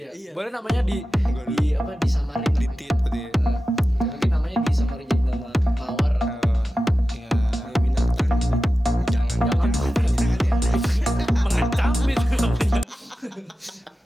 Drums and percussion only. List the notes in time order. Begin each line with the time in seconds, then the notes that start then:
0.70 kick
0.92 open hi-hat
1.14 kick
1.36 open hi-hat
1.58 kick
1.80 open hi-hat
2.02 kick
2.24 open hi-hat
2.46 kick
2.68 open hi-hat
2.90 kick
3.02 open hi-hat
3.12 open hi-hat
3.34 kick
3.56 open hi-hat
3.78 kick
4.00 open hi-hat
4.22 kick
4.44 open hi-hat
4.67 kick
4.89 open hi-hat
5.11 kick
5.33 open hi-hat
5.55 kick
5.77 open hi-hat
5.99 kick
6.21 open hi-hat
6.43 kick
6.55 open hi-hat
6.65 open hi-hat
6.87 kick
7.09 open hi-hat
7.31 kick
7.53 open hi-hat
7.75 kick
7.97 open hi-hat
8.19 kick
8.41 open hi-hat
8.64 kick
8.86 open hi-hat
9.08 kick, open hi-hat
9.30 open hi-hat
9.52 kick
9.74 open hi-hat
9.96 kick
10.08 open hi-hat
10.18 open hi-hat
10.40 kick
10.62 open hi-hat
10.84 kick
11.06 open hi-hat
11.28 kick
11.50 open hi-hat
11.72 kick
11.95 open hi-hat
12.17 kick
12.39 open hi-hat
12.61 kick, open hi-hat